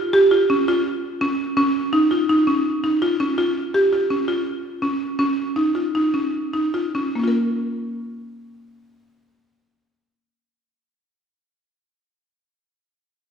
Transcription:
0.13 G4
0.31 F4
0.50 C#4
0.68 F4
1.21 C#4
1.57 C#4
1.93 D#4
2.11 F4
2.29 D#4
2.47 C#4
2.84 D#4
3.02 F4
3.20 C#4
3.38 F4
3.74 G4
3.93 F4
4.10 C#4
4.28 F4
4.82 C#4
5.19 C#4
5.56 D#4
5.75 F4
5.95 D#4
6.14 C#4
6.54 D#4
6.74 F4
6.95 C#4
7.15 A#3
7.20 C#4 F4
7.28 A#4

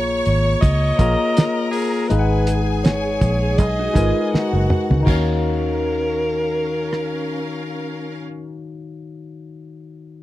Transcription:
Already playing: A#1 A#3 F4 G#4 C#5 A#5 C#6
0.26 G#1, closed hi-hat
0.61 C#2 D#5, kick, closed hi-hat
0.98 A#1 A#3 F4 G#4 A#4 C#5 A#5, kick, closed hi-hat
1.37 snare, closed hi-hat
1.71 G#4, open hi-hat
2.08 G#1 G#3 D#4 G#4 B4 F5 G#5, closed hi-hat
2.19 F#5
2.47 closed hi-hat
2.84 C#5, snare, closed hi-hat
3.21 A#1, kick, closed hi-hat
3.58 B1 D#5, kick, closed hi-hat
3.79 D#4 F#4
3.94 G#1 G#3 D#4 F4 G#4 A#4 B4 G#5, kick, closed hi-hat
4.33 F#4 A#4 F#5, muted fingered electric bass stroke, snare
4.53 F#1 D#4 F#4
4.70 mid tom
4.90 C#2, floor tom
5.00 D#3 D#4
5.06 D#2 C#4 F#4 A#4 C#5 F5, kick, crash
5.12 F5
6.93 cross-stick

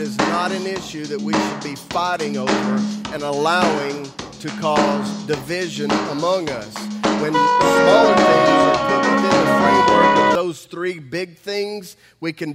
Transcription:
0.05 closed hi-hat
0.19 kick, snare, clap, muted conga, high conga
0.33 closed hi-hat, high conga
0.48 open hi-hat, low conga
0.62 closed hi-hat
0.76 kick, closed hi-hat
0.91 closed hi-hat
1.04 closed hi-hat, high conga
1.19 closed hi-hat, high conga
1.33 kick, snare, clap
1.48 closed hi-hat, muted conga
1.61 closed hi-hat, low conga
1.76 closed hi-hat
1.91 kick, closed hi-hat, muted conga
2.05 closed hi-hat, muted conga
2.19 clap, closed hi-hat, high conga
2.34 closed hi-hat
2.48 kick, snare, clap, muted conga, high conga
2.50 clap
2.63 closed hi-hat, muted conga, high conga
2.77 open hi-hat, low conga
2.91 closed hi-hat
3.05 kick, closed hi-hat
3.19 closed hi-hat, muted conga
3.33 closed hi-hat, high conga
3.47 closed hi-hat, high conga
3.62 kick, snare, clap, muted conga
3.76 closed hi-hat
3.90 closed hi-hat, low conga
4.04 closed hi-hat
4.19 kick, closed hi-hat
4.33 closed hi-hat, muted conga
4.48 clap, closed hi-hat, high conga
4.62 closed hi-hat
4.76 kick, snare, clap, muted conga, high conga
4.91 closed hi-hat, muted conga, high conga
5.05 open hi-hat, low conga
5.20 closed hi-hat
5.33 kick, closed hi-hat, muted conga
5.48 closed hi-hat
5.61 closed hi-hat, high conga
5.76 closed hi-hat, high conga
5.90 kick, snare, clap, muted conga
6.05 closed hi-hat
6.19 open hi-hat, low conga
6.33 closed hi-hat
6.47 kick, closed hi-hat, muted conga
6.62 closed hi-hat, muted conga
6.76 clap, closed hi-hat, high conga
6.90 closed hi-hat
7.04 kick, snare, clap, muted conga, high conga
7.18 closed hi-hat, muted conga, high conga
7.33 B4, open hi-hat, low conga
7.47 closed hi-hat
7.60 D#2 F#3 A#3 C#4 F4 A#4 C#5, muted clean electric guitar stroke, kick, crash, muted conga, low conga
7.75 C#4 F#4 A#4, closed hi-hat, muted conga
7.89 D#2 C#4 D#4 F#4 A#4 D#5, closed hi-hat
8.03 F#4, muted clean electric guitar stroke, closed hi-hat, high conga
8.17 D#4 F#4 D#5, kick, snare, clap, muted conga
8.31 C#2, muted clean electric guitar stroke, closed hi-hat, muted conga
8.46 C#4 F#4 A#4, closed hi-hat, low conga
8.60 D#2, muted clean electric guitar stroke, closed hi-hat
8.74 C#2 C#4, muted clean electric guitar stroke, kick, closed hi-hat
8.89 C#4 F#4 A#4, closed hi-hat, muted conga
9.03 C#4 F#4 A#4, clap, closed hi-hat, high conga
9.17 muted clean electric guitar stroke, closed hi-hat
9.31 C#2 C#4 C#5, muted clean electric guitar stroke, kick, snare, clap, high conga
9.33 clap
9.45 C#4 D#4 F#4 A#4 D#5, closed hi-hat, high conga
9.59 G1 C#4 F4 F#4 A#4 B4 F5, open hi-hat, low conga
9.73 F#4 F#5, muted clean electric guitar stroke, closed hi-hat
9.87 G#1 F#3 G#3 B3 C#4 D#4 C#5, muted clean electric guitar stroke, kick, closed hi-hat, low conga
10.02 D#4 F#4 B4, closed hi-hat
10.16 G#1 D#4 F#4 B4 D#5, closed hi-hat
10.30 muted clean electric guitar stroke, closed hi-hat, high conga

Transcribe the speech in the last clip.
is not an issue that we should be fighting over and allowing to cause division among us. When smaller things are put within the framework of those three big things, we can